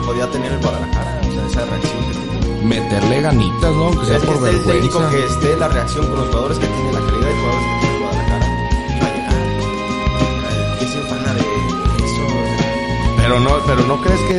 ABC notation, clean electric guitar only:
X:1
M:4/4
L:1/16
Q:"Swing 16ths" 1/4=100
K:Bbdor
V:1 name="Clean electric guitar"
z4 [=B,^F^A^d] z6 z [EG_Be] z3 | z4 [DFAd] z6 z [EGce] z3 | z4 [^D^F^A^d] z6 z [EGce] z3 | z4 [DFAd] z6 z [DFAd] z3 |
z4 [CEGc] z6 z [CEGc] z3 | z4 [B,FAd] z6 z [B,FAd] z3 |]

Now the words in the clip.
podía tener el Guadalajara, o sea, esa reacción que tuvo. Meterle ganitas, ¿no? Aunque sea es que por esté el vergüenza. técnico que esté la reacción con los jugadores que tiene, la calidad de jugadores que tiene el Guadalajara, iba a llegar. Yo soy fana de, de eso, o sea... Pero no, pero no crees que